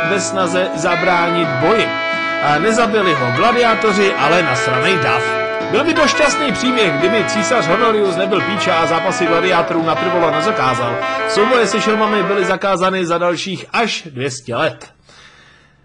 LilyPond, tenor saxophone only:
\new Staff \with { instrumentName = "Tenor saxophone" } { \time 4/4 \key a \major \tempo 4 = 172 e8 r2 fis'4 a'8 | fis'8 e'8 e'2. | r8 cis''8 fis'8 cis''8 fis'8 cis'8 fis'8 cis'8 | a8 cis'8 a8 a2~ a8~ |
a8 r8 cis''8 b'8 a'8 fis'8 a'8 fis'8 | e'8 cis'8 e'8 cis'8 a8 r4. | cis'8 e'4 cis'8 b8 a4. | r8 c'8 g8 c'8 a8 c'8 g8 c'8 |
a8 c'8 g8 c'8 a8 c'8 g8 a8 | }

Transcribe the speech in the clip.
ve snaze zabránit boji. A nezabili ho gladiátoři, ale nasranej dav. Byl by to šťastný příběh, kdyby císař Honorius nebyl píče a zápasy gladiátorů natrvalo nezakázal. Souboje se šelmami byly zakázány za dalších až 200 let.